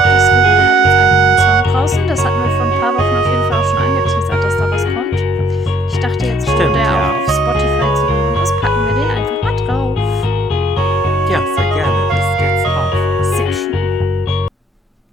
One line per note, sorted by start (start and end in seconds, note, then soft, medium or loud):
0.00 1.60 F#5 loud
0.04 0.26 F#1 loud
0.04 0.42 F#4 medium
0.04 0.42 A#4 loud
0.31 0.64 F#1 medium
0.44 0.58 F4 medium
0.44 0.57 G#4 medium
0.58 0.85 C#4 medium
0.58 0.84 F#4 medium
0.85 1.06 F#1 medium
0.85 1.35 F#4 medium
0.85 1.35 A#4 medium
1.11 1.33 F#1 loud
1.38 1.60 F#1 medium
1.38 1.63 A#4 medium
1.38 1.64 C#5 medium
1.65 1.87 F#1 medium
1.65 1.90 F#4 medium
1.65 1.91 A#4 medium
1.91 2.14 F1 medium
1.91 2.18 D#4 medium
1.91 2.18 F#4 medium
2.18 2.40 F#1 medium
2.18 2.43 F#4 medium
2.18 2.45 A#4 medium
2.18 3.01 C#5 medium
2.45 2.78 F#1 medium
2.45 2.72 D#4 medium
2.45 2.70 F#4 medium
2.71 2.99 C#4 medium
2.71 2.98 F#4 medium
2.98 3.20 F#1 medium
2.98 3.26 F4 medium
2.98 3.25 G#4 medium
2.98 3.48 D#5 loud
3.25 3.47 F#1 medium
3.25 3.52 F#4 medium
3.25 3.52 A#4 medium
3.52 3.74 F#1 medium
3.52 3.78 A#4 soft
3.52 4.04 C#5 medium
3.52 3.79 C#5 medium
3.78 4.00 F#1 medium
3.78 4.06 F#4 medium
3.78 4.05 A#4 medium
4.05 4.27 F1 medium
4.05 4.31 A#4 soft
4.05 4.32 C#5 medium
4.05 4.18 C#5 medium
4.31 4.54 F#1 medium
4.31 4.70 F#4 medium
4.31 4.82 A#4 medium
4.31 4.70 A#4 medium
4.59 4.92 F#1 medium
4.72 4.85 F4 medium
4.72 4.86 G#4 medium
4.86 5.13 C#4 medium
4.86 5.12 F#4 medium
5.12 5.35 F#1 medium
5.12 5.64 F#4 medium
5.12 5.63 A#4 medium
5.39 5.61 F#1 loud
5.66 5.88 F#1 medium
5.66 5.92 A#4 soft
5.66 5.93 C#5 medium
5.93 6.15 F#1 medium
5.93 6.19 F#4 medium
5.93 6.20 A#4 medium
6.20 6.42 B1 medium
6.20 6.47 D#4 medium
6.20 6.46 F#4 medium
6.47 6.69 C#2 medium
6.47 6.73 F4 medium
6.47 6.74 G#4 medium
6.47 7.30 C#5 medium
6.73 7.07 C#2 medium
6.73 7.00 C#4 soft
6.73 6.99 F4 medium
7.00 7.28 C#4 medium
7.00 7.27 F4 medium
7.28 7.50 C#2 medium
7.28 7.55 D#4 medium
7.28 7.54 F#4 medium
7.28 7.83 D#5 loud
7.55 7.77 C#2 medium
7.55 7.82 F4 medium
7.55 7.81 G#4 medium
7.81 8.03 C#2 medium
7.81 8.08 G#4 medium
7.81 8.08 B4 medium
7.81 8.34 C#5 medium
8.08 8.31 C#2 medium
8.08 8.36 F4 medium
8.08 8.34 A#4 medium
8.35 8.57 F#1 medium
8.35 8.62 A#4 medium
8.35 8.62 C#5 medium
8.35 8.61 C#5 medium
8.62 8.84 G#1 loud
8.62 9.00 G#4 medium
8.62 9.00 B4 medium
8.62 9.12 B4 medium
8.89 9.22 G#1 medium
9.02 9.16 F#4 soft
9.02 9.15 A#4 medium
9.16 9.43 D#4 medium
9.16 9.42 G#4 medium
9.42 9.65 G#1 medium
9.42 9.93 F#4 medium
9.42 9.93 A#4 medium
9.70 9.92 G#1 loud
9.96 10.18 G#1 medium
9.96 10.24 F4 soft
9.96 10.23 G#4 medium
10.23 10.45 G#1 medium
10.23 10.50 F#4 medium
10.23 10.50 A#4 medium
10.50 10.72 F1 medium
10.50 10.77 F4 medium
10.50 10.76 G#4 medium
10.76 10.99 F#1 medium
10.76 11.03 F#4 medium
10.76 11.04 A#4 medium
10.76 11.60 C#5 medium
11.04 11.37 F#1 medium
11.04 11.31 D#4 soft
11.04 11.29 F#4 medium
11.31 11.58 C#4 soft
11.31 11.58 F#4 medium
11.57 11.80 F#1 medium
11.57 11.84 F4 medium
11.57 11.83 G#4 medium
11.57 11.70 F5 medium
11.71 11.77 D#5 medium
11.83 12.07 F#1 medium
11.83 12.11 F#4 medium
11.83 12.11 A#4 medium
11.83 12.11 C#5 medium
12.10 12.34 F#1 medium
12.10 12.37 A#4 medium
12.10 12.38 C#5 medium
12.10 12.66 F5 loud
12.38 12.61 F#1 medium
12.38 12.66 F#4 medium
12.38 12.64 A#4 medium
12.64 12.88 F1 medium
12.64 12.90 A#4 medium
12.64 12.92 C#5 medium
12.64 12.92 D#5 medium
12.92 13.15 F#1 medium
12.92 13.30 F#4 medium
12.92 13.30 A#4 medium
12.92 13.42 C#5 medium
13.19 13.52 F#1 medium
13.32 13.45 F4 soft
13.32 13.46 G#4 medium
13.46 13.73 C#4 medium
13.46 13.72 F#4 medium
13.73 13.95 F#1 medium
13.73 14.24 F#4 medium
13.73 14.23 A#4 medium
14.00 14.22 F#1 loud
14.27 14.48 F#1 medium
14.27 14.48 A#4 soft
14.27 14.48 C#5 medium